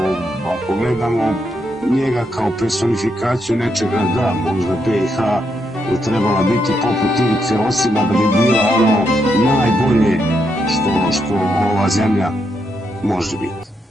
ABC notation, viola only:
X:1
M:3/4
L:1/16
Q:1/4=160
K:Gm
V:1 name="Viola"
d e d2 c2 B2 A2 z2 | D E2 F G A2 B ^F G F2 | ^F4 G6 z2 | [K:G] B,12 |
C12 | D12- | D12 | C2 C2 C2 C2 C2 C2 |
C2 C2 C2 C2 C2 C2 | B,4 B,4 C4 | B,4 B,6 z2 | G12 |]